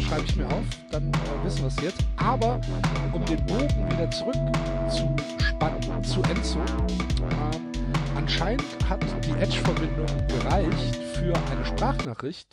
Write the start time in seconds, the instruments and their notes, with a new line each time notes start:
Already playing: wobble bass E1
0.08 open hi-hat
0.19 cross-stick, closed hi-hat
0.29 wobble bass E1, analog synth pad B3 E4 E5, kick, closed hi-hat
0.50 cross-stick, snare
0.71 closed hi-hat
0.93 wobble bass F#1, closed hi-hat
1.14 snare, clap, closed hi-hat
1.25 closed hi-hat
1.57 closed hi-hat
1.78 cross-stick, open hi-hat
1.89 closed hi-hat
1.99 kick, closed hi-hat
2.21 wobble bass E1, cross-stick, snare
2.42 closed hi-hat
2.63 open hi-hat
2.84 wobble bass F#1, snare, clap, closed hi-hat
2.96 cross-stick, closed hi-hat
3.27 closed hi-hat
3.38 kick
3.48 open hi-hat
3.59 cross-stick, closed hi-hat
3.69 wobble bass E1, kick, closed hi-hat
3.91 cross-stick, snare
4.12 closed hi-hat
4.33 wobble bass F#1, closed hi-hat
4.54 snare, clap, closed hi-hat
4.66 closed hi-hat
4.97 closed hi-hat
5.18 cross-stick, open hi-hat
5.30 closed hi-hat
5.40 kick, closed hi-hat
5.61 wobble bass E1, cross-stick, snare
5.82 closed hi-hat
6.03 open hi-hat
6.25 wobble bass B1, snare, clap, closed hi-hat
6.36 cross-stick, closed hi-hat
6.67 closed hi-hat
6.79 kick
6.89 open hi-hat
7.00 cross-stick, closed hi-hat
7.10 wobble bass E1, analog synth pad D5, kick, closed hi-hat
7.31 cross-stick, snare
7.52 closed hi-hat
7.74 wobble bass F#1, closed hi-hat
7.95 snare, clap, closed hi-hat
8.06 closed hi-hat
8.38 closed hi-hat
8.59 cross-stick, open hi-hat
8.70 closed hi-hat
8.80 kick, closed hi-hat
9.01 wobble bass E1, cross-stick, snare
9.23 closed hi-hat
9.44 open hi-hat
9.65 wobble bass F#1, snare, clap, closed hi-hat
9.77 cross-stick, closed hi-hat
10.08 closed hi-hat
10.19 kick
10.29 open hi-hat
10.41 cross-stick, closed hi-hat
10.50 wobble bass E1, kick, closed hi-hat
10.72 cross-stick, snare
10.93 closed hi-hat
11.14 wobble bass F#1, closed hi-hat
11.35 snare, clap, closed hi-hat
11.47 closed hi-hat
11.78 closed hi-hat
11.99 cross-stick, open hi-hat